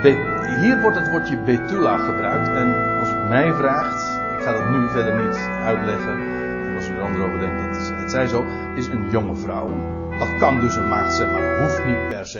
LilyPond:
<<
  \new Staff \with { instrumentName = "Oboe" } { \time 3/4 \key e \dorian \tempo 4 = 76 b'16 e''16 g''4~ g''16 r16 fis''16 d''16 e''8~ | e''4. d''8 e''8. cis''16 | d''8 cis''16 a'16 b'8 a'16 g'16 fis'4 | e'2~ e'8 r8 |
r8 b'8 e''4 cis''8 b'8 | }
  \new Staff \with { instrumentName = "Harp" } { \time 3/4 \key e \dorian a,,16 b16 a16 b16 cis'16 b16 e'16 b16 cis'16 b16 a16 b16 | a,,16 b16 a16 b16 cis'16 b16 g'16 b16 d'16 b16 a16 b16 | b,,16 b16 a16 b16 cis'16 b16 fis'16 b16 b,,16 b16 a16 b16 | e,16 d'16 g16 d'16 e'16 d'16 fis'16 d'16 e'16 d'16 g16 d'16 |
e,16 b,16 g16 b16 e'16 fis'16 g'16 fis'16 g'16 fis'16 e'16 b16 | }
>>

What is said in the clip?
hier wordt het woordje Betula gebruikt. En als u mij vraagt. Ik ga dat nu verder niet uitleggen. En als u er anders over denkt, dat het zij zo. Is een jonge vrouw. Dat kan dus een maagd zijn, maar hoeft niet per se.